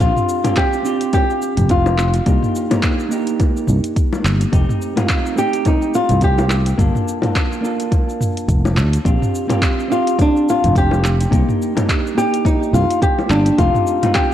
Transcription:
0.00 fretless electric bass A#1, clean electric guitar C4 D4 F4 G4, nylon-string guitar F4, kick, closed hi-hat, cabasa
0.16 mid tom, cabasa
0.29 cabasa
0.44 clean electric guitar C4 D4 F4 G4, closed hi-hat, mid tom, high bongo, cabasa
0.56 nylon-string guitar G4, kick, clap, closed hi-hat, cabasa
0.73 cabasa
0.83 clean electric guitar C4 D4 F4 G4, cabasa
1.01 closed hi-hat, cabasa
1.13 nylon-string guitar G4, kick, closed hi-hat, high bongo, cabasa
1.30 cabasa
1.42 cabasa
1.57 fretless electric bass F1, closed hi-hat, mid tom, cabasa
1.69 nylon-string guitar F4, kick, closed hi-hat, cabasa
1.86 high bongo, cabasa
1.98 clap, cabasa
2.14 closed hi-hat, cabasa
2.26 fretless electric bass C2, clean electric guitar A#3 D4 D#4 G4, kick, closed hi-hat, cabasa
2.43 mid tom, cabasa
2.56 cabasa
2.70 clean electric guitar A#3 D4 D#4 G4, closed hi-hat, mid tom, high bongo, cabasa
2.83 kick, clap, closed hi-hat, cabasa
3.00 cabasa
3.09 clean electric guitar A#3 D4 D#4, cabasa
3.13 clean electric guitar G4
3.27 closed hi-hat, cabasa
3.40 kick, closed hi-hat, high bongo, cabasa
3.57 cabasa
3.67 fretless electric bass C2, mid tom, cabasa
3.84 closed hi-hat, cabasa
3.96 kick, closed hi-hat, cabasa
4.13 high bongo, cabasa
4.24 fretless electric bass G1, clap, cabasa
4.41 closed hi-hat, cabasa
4.52 fretless electric bass F1, clean electric guitar A3 C4 D#4 G4, kick, closed hi-hat, cabasa
4.69 mid tom, cabasa
4.82 cabasa
4.96 clean electric guitar A3 C4 D#4 F4, closed hi-hat, mid tom, high bongo, cabasa
5.09 kick, clap, closed hi-hat, cabasa
5.26 cabasa
5.35 clean electric guitar A3 C4 D#4 G4, nylon-string guitar G4, cabasa
5.53 closed hi-hat, cabasa
5.65 nylon-string guitar D#4, kick, closed hi-hat, high bongo, cabasa
5.82 cabasa
5.94 nylon-string guitar F4, cabasa
6.09 fretless electric bass C2, closed hi-hat, mid tom, cabasa
6.21 nylon-string guitar G4, kick, closed hi-hat, cabasa
6.38 high bongo, cabasa
6.50 clap, cabasa
6.66 closed hi-hat, cabasa
6.78 fretless electric bass G1, clean electric guitar A#3 D4 F4 A4, kick, closed hi-hat, cabasa
6.95 mid tom, cabasa
7.08 cabasa
7.22 clean electric guitar A#3 D4 F4 A4, closed hi-hat, mid tom, high bongo, cabasa
7.35 kick, clap, closed hi-hat, cabasa
7.52 cabasa
7.61 clean electric guitar A#3 D4 F4 A4, cabasa
7.80 closed hi-hat, cabasa
7.92 kick, closed hi-hat, high bongo, cabasa
8.09 cabasa
8.21 mid tom, cabasa
8.37 closed hi-hat, cabasa
8.48 fretless electric bass F1, kick, closed hi-hat, cabasa
8.65 high bongo, cabasa
8.77 fretless electric bass D2, clap, cabasa
8.93 closed hi-hat, cabasa
9.05 fretless electric bass A#1, clean electric guitar C4 D4 F4 G4, kick, closed hi-hat, cabasa
9.22 mid tom, cabasa
9.35 cabasa
9.48 clean electric guitar C4 D4 F4 G4, closed hi-hat, mid tom, high bongo, cabasa
9.62 kick, clap, closed hi-hat, cabasa
9.80 cabasa
9.88 clean electric guitar C4 D4 F4 G4, nylon-string guitar F4, cabasa
10.07 closed hi-hat, cabasa
10.19 nylon-string guitar D4, kick, closed hi-hat, high bongo, cabasa
10.36 cabasa
10.49 nylon-string guitar F4, cabasa
10.64 fretless electric bass F1, closed hi-hat, mid tom, cabasa
10.75 nylon-string guitar G4, kick, closed hi-hat, cabasa
10.91 high bongo, cabasa
11.04 clap, cabasa
11.21 closed hi-hat, cabasa
11.31 fretless electric bass C2, clean electric guitar A#3 D4 D#4 G4, kick, closed hi-hat, cabasa
11.49 mid tom, cabasa
11.62 cabasa
11.75 clean electric guitar A#3 D4 D#4 G4, closed hi-hat, mid tom, high bongo, cabasa
11.89 kick, clap, closed hi-hat, cabasa
12.07 cabasa
12.15 clean electric guitar A#3 D4 D#4 G4, nylon-string guitar G4, cabasa
12.34 closed hi-hat, cabasa
12.45 nylon-string guitar D#4, kick, closed hi-hat, high bongo, cabasa
12.63 cabasa
12.73 fretless electric bass C2, nylon-string guitar F4, mid tom, cabasa
12.90 closed hi-hat, cabasa
13.02 nylon-string guitar G4, kick, closed hi-hat, cabasa
13.19 high bongo, cabasa
13.30 fretless electric bass G1, nylon-string guitar D4, clap, cabasa
13.46 closed hi-hat, cabasa
13.58 fretless electric bass F1, clean electric guitar A3 C4 D#4 G4, nylon-string guitar F4, kick, closed hi-hat, cabasa
13.74 mid tom, cabasa
13.87 cabasa
14.02 clean electric guitar A3 C4 D#4 F4, closed hi-hat, mid tom, high bongo, cabasa
14.14 nylon-string guitar G4, kick, clap, closed hi-hat, cabasa

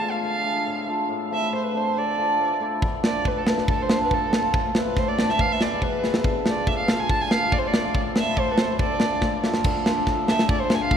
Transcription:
Already playing: hammered dulcimer A2, violin A5
0.00 hammered dulcimer A3 D4 F4
0.11 violin F5
0.22 hammered dulcimer D3, violin F5
0.43 hammered dulcimer A3 D4 G#4
0.65 hammered dulcimer A2
0.86 hammered dulcimer A3 D4 F4
1.09 hammered dulcimer A2
1.31 hammered dulcimer A3 C4 E4, violin E5
1.52 hammered dulcimer A2, violin C5
1.64 violin B4
1.74 hammered dulcimer A3 C4 D4, violin C5
1.96 hammered dulcimer D3, violin D5
2.17 hammered dulcimer A3 D4 F4
2.39 hammered dulcimer A2
2.60 hammered dulcimer A3 D4 E4
2.82 hammered dulcimer D3, kick
3.03 hammered dulcimer A3 D4 F4, violin D5, snare
3.25 hammered dulcimer A2, violin B4, kick
3.38 violin A4
3.46 hammered dulcimer A3 D4 E4, violin B4, snare
3.58 snare
3.68 hammered dulcimer D3, violin A4, kick
3.83 violin C5
3.89 hammered dulcimer A3 D4 F4, snare
4.04 violin B4
4.10 hammered dulcimer A2, violin A4, kick
4.33 hammered dulcimer A3 D4 F4, snare
4.54 hammered dulcimer A2, kick
4.74 hammered dulcimer A3 C4 E4, violin B4, snare
4.97 hammered dulcimer A2, violin C5, kick, snare
5.08 violin D5
5.18 hammered dulcimer A3 C4 D4, snare
5.29 violin E5, snare
5.39 hammered dulcimer E3, violin F5, kick
5.52 violin E5
5.60 hammered dulcimer G#3 B3 E4, violin D5, snare
5.81 hammered dulcimer B2, violin B4, kick
6.02 hammered dulcimer G#3 B3 E4, snare
6.14 snare
6.24 hammered dulcimer D3, kick
6.44 hammered dulcimer A3 D4 F4, snare
6.49 violin D5
6.66 hammered dulcimer A2, violin E5, kick
6.79 violin F5
6.88 hammered dulcimer A3 D4 F4, snare
7.00 violin G#5
7.09 hammered dulcimer D3, violin A5, kick
7.21 violin G#5
7.30 hammered dulcimer A3 D4 F4, violin F5, snare
7.51 hammered dulcimer A2, violin D5, kick
7.59 violin C5
7.68 violin D5
7.72 hammered dulcimer A3 D4 F4, snare
7.94 hammered dulcimer A2, kick
8.15 hammered dulcimer A3 C4 E4, violin E5, snare
8.36 hammered dulcimer A2, violin C5, kick
8.51 violin A4 B4
8.55 hammered dulcimer A3 C4 E4, violin B4, snare
8.60 violin C5
8.79 hammered dulcimer D3, violin D5, kick
8.99 hammered dulcimer A3 D4 F4, snare
9.21 hammered dulcimer A2, kick, snare
9.44 hammered dulcimer A3 D4 F4, snare
9.54 snare
9.64 hammered dulcimer D3, kick, crash
9.86 hammered dulcimer A3 D4 F4, snare
10.07 hammered dulcimer A2, kick, snare
10.27 hammered dulcimer A3 D4 G#4, violin E5, snare
10.39 snare
10.49 hammered dulcimer D3, violin D5, kick
10.61 violin C5
10.70 hammered dulcimer A3 D4 F4, snare
10.74 violin G#5
10.81 violin F5
10.91 hammered dulcimer A2, kick

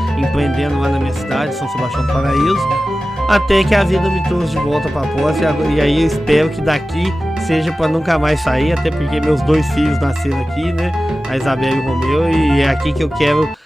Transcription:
Already playing: fingered electric bass E2, flute B5
0.07 grand piano A3 A4 B4, flute A5, cowbell, high conga, low agogo
0.23 cowbell, high conga, low agogo
0.39 grand piano E3 E4 E5, flute G5, high conga
0.54 cowbell, high conga, low timbale, low agogo
0.69 fingered electric bass E2, grand piano G#3 G#4 B4, flute G#5, cowbell, low agogo
0.84 cowbell, low agogo
1.00 grand piano G#3 G#4 B4, flute G#5, low conga, high timbale
1.16 fingered electric bass G2, flute E5, cowbell, low conga, high timbale, low agogo
1.31 grand piano B3 B4 D5, cowbell, low conga, low timbale, low agogo
1.46 grand piano G3 G4 G5, flute G5, cowbell, high conga
1.62 flute B5, high conga, low agogo
1.78 grand piano B3 B4 D5, cowbell, high conga, low timbale, low agogo, claves
1.93 fingered electric bass D2, grand piano B3 B4 D5, flute E6, cowbell, high conga
2.09 flute D6, cowbell, high conga, low conga, low agogo, claves
2.25 grand piano B3 B4 D5, flute D6, high conga, low conga, low agogo
2.39 fingered electric bass A1, cowbell, low timbale
2.55 grand piano C4 C5 E5, flute C6, cowbell, high conga, low agogo
2.71 cowbell, high conga, low agogo, claves
2.86 grand piano G3 G4 G5, flute B5, high conga
3.01 cowbell, high conga, low timbale, low agogo
3.16 fingered electric bass C2, grand piano C4 C5 E5, flute C6, cowbell, low agogo
3.32 cowbell, high conga, low agogo, claves
3.48 grand piano C4 C5 E5, flute C6, high conga
3.62 fingered electric bass D2, flute A5, cowbell, high conga, low timbale, low agogo
3.78 grand piano A3 A4 C5, cowbell, high conga, low agogo, claves
3.93 grand piano F3 F4 F5, flute A5, cowbell, high conga
4.10 high conga, low agogo
4.24 grand piano A3 A4 C5, cowbell, high conga, low timbale, low agogo, claves
4.40 fingered electric bass A1, grand piano A3 A4 C5, cowbell
4.56 flute C6, cowbell, high conga, low conga, low agogo, claves
4.71 grand piano A3 A4 C5, flute A5, low agogo
4.86 fingered electric bass E1, cowbell, high conga, low timbale
5.02 grand piano G#3 G#4 B4, flute G#5, cowbell, high conga, low agogo
5.18 cowbell, high conga, high timbale, low agogo, claves
5.29 high timbale
5.33 grand piano E3 E4 E5, saxophone section E4, high conga
5.39 low timbale
5.49 saxophone section E4, cowbell, high conga, high timbale, low agogo
5.60 low timbale
5.64 fingered electric bass B1, grand piano G#3 G#4 B4, saxophone section F4, cowbell, low agogo
5.80 saxophone section E4, cowbell, high conga, low timbale, low agogo, claves
5.96 grand piano G#3 G#4 B4, high conga
6.10 fingered electric bass A1, saxophone section E4, cowbell, high conga, low timbale, low agogo
6.27 grand piano G3 G4 A4, cowbell, high conga, low agogo, claves
6.32 low timbale
6.43 grand piano E3 E4 E5, flute E5, high conga, high timbale
6.58 grand piano G3 G4 G5, flute G5, high conga
6.74 high conga, high timbale, low timbale, claves
6.89 fingered electric bass E2, grand piano E3 E4 E5, flute A5, high conga
7.05 flute B5, high conga, low conga, high timbale, claves
7.20 grand piano G3 G4 G5, flute G5, high conga, low conga
7.35 fingered electric bass F2, high conga, high timbale, low timbale
7.51 grand piano F4 F5 F6, high conga
7.67 flute G5, high conga, high timbale, claves
7.82 grand piano C4 C5 C6, flute A5, high conga, high timbale
7.98 flute G5, high conga, low timbale
8.13 fingered electric bass C2, grand piano F4 F5 F6, flute F5, high conga
8.29 flute A5, high conga, high timbale, claves
8.44 fingered electric bass C2, grand piano A3 A4 A5, high conga, high timbale
8.60 fingered electric bass D2, high conga, low timbale
8.76 grand piano F4 F5 F6, high timbale, claves
8.91 grand piano F3 F4 F5, flute D5, high conga, high timbale
9.07 grand piano A3 A4 A5, flute F5, high conga
9.22 high conga, high timbale, low timbale, claves
9.38 fingered electric bass D2, grand piano F3 F4 F5, flute G5
9.54 flute A5, high conga, low conga, high timbale, claves
9.69 grand piano A3 A4 A5, flute F5, high conga, low conga
9.84 fingered electric bass E2, high conga, high timbale, low timbale
10.01 grand piano E4 E5 E6
10.16 flute F5, high conga, high timbale, claves
10.31 grand piano B3 B4 B5, flute G#5, high conga, high timbale
10.47 flute F5, high conga, low timbale
10.62 fingered electric bass E2, grand piano E4 E5 E6, flute E5, high conga
10.78 flute G#5, high conga, high timbale, claves
10.93 grand piano G#3 G#4 G#5, high conga, high timbale
11.09 fingered electric bass A1, high conga, low timbale
11.25 grand piano E4 E5 E6, high conga, high timbale, claves
11.40 grand piano E3 E4 E5, flute G5, high bongo, high conga, high timbale
11.56 grand piano G3 G4 G5, flute A5, high conga
11.71 high bongo, high conga, high timbale, low timbale, claves
11.86 fingered electric bass E2, grand piano E3 E4 E5, flute B5, high conga
12.02 flute C6, high bongo, high conga, low conga, high timbale, claves
12.18 grand piano G3 G4 G5, flute A5, high conga
12.33 fingered electric bass D2, high bongo, low bongo, high timbale, low timbale
12.49 grand piano F4 F5 F6, high conga
12.64 flute F5, high bongo, high conga, high timbale, claves
12.80 grand piano C4 C5 C6, high conga, high timbale
12.96 high bongo, high conga, low timbale
13.10 fingered electric bass A1, grand piano F4 F5 F6, flute B5, high bongo, high conga
13.26 flute C6, high bongo, high conga, high timbale, claves
13.41 fingered electric bass F1, grand piano A3 A4 A5, flute A5, high bongo, high conga, high timbale

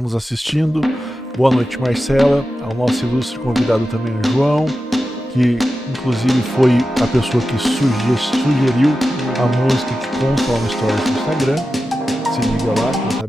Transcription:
0.49 analog synth pad A#3 D#4 C5, kick
0.83 snare
1.34 kick
1.51 snare
1.60 kick
1.86 kick
1.94 snare
2.19 snare
2.71 kick
2.88 snare
3.22 kick
3.56 snare
4.07 kick
4.24 snare
4.33 kick
4.58 kick
4.67 snare
4.92 snare
5.43 kick
5.60 snare
5.93 tine electric piano F3 G#3 C4 D#4, analog synth pad G#3 F4 D#5, kick, ride
6.12 snare, ride
6.29 snare, ride
6.46 snare, ride
6.54 tine electric piano F3 G#3 C4 D#4
6.63 ride
6.79 tine electric piano F3 G#3 C4 D#4, kick, ride
6.96 snare, ride
7.06 kick
7.14 snare, ride
7.30 tine electric piano F3 G#3 C4 D#4, kick, ride
7.40 snare, ride
7.48 ride
7.65 snare, open hi-hat
7.82 ride
7.91 tine electric piano F3 G#3 C4 D#4
8.00 ride
8.15 tine electric piano F3 G#3 C4 D#4, kick, ride
8.33 snare, ride
8.42 snare
8.51 snare, ride
8.59 snare
8.66 tine electric piano F3 G#3 C4 D#4, analog synth pad G4, kick, ride
8.84 snare, ride
9.01 snare, ride
9.19 snare, ride
9.27 tine electric piano F3 G#3 C4 D#4
9.35 ride
9.51 tine electric piano F3 G#3 C4 D#4, kick, ride
9.69 snare, ride
9.78 kick
9.87 snare, ride
10.03 tine electric piano F3 G#3 C4 D#4, kick, ride
10.13 snare, ride
10.21 ride
10.37 snare, open hi-hat
10.55 kick, ride
10.63 tine electric piano F3 G#3 C4 D#4
10.72 ride
10.88 tine electric piano F3 G#3 C4 D#4, kick, snare, ride
10.97 snare, ride
11.06 snare, ride
11.14 tine electric piano F3 G#3 C4 F4, snare, ride
11.32 snare, ride
11.39 tine electric piano C3 D#3 G3 A#3, analog synth pad C4 A#4 D#5, kick, snare, closed hi-hat, riser
11.57 synth pluck F5, closed hi-hat
11.74 kick, snare, closed hi-hat
11.91 synth pluck G5, closed hi-hat
12.00 tine electric piano C3 D#3 G3 A#3
12.08 kick, snare, closed hi-hat
12.24 tine electric piano C3 D#3 G3 A#3, synth pluck A#5, closed hi-hat
12.42 kick, snare, closed hi-hat
12.59 closed hi-hat
12.75 tine electric piano C3 D#3 G3 A#3, synth pluck A#5, kick, snare, closed hi-hat
12.93 synth pluck G5, closed hi-hat
13.10 kick, snare, closed hi-hat

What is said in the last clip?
nos assistindo. Boa noite, Marcela. Ao nosso ilustre convidado também, o João, que inclusive foi a pessoa que suge sugeriu, sugeriu, a música que consta lá no stories do Instagram. Se liga lá, que vai estar